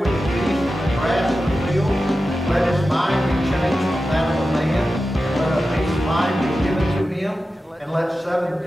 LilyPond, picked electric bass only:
\new Staff \with { instrumentName = "Picked electric bass" } { \clef bass \time 4/4 \key c \major \tempo 4 = 147 g,,8 bes,,8 cis,8 g,,8 bes,,4. f,,8 | g,,8 g,,4 f,,8 bes,,8 g,,8 r8 c,8 | c,8 ees,8 fis,8 c,8 ees,4. bes,,8 | c,8 c,4 bes,,8 ees,4 g,8 ees,8 |
g,,8 g,,8 r2. | }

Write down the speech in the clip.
with the beast in the grass of the field. Let his mind be changed from that of a man, and let a beast's mind be given to him, and let seven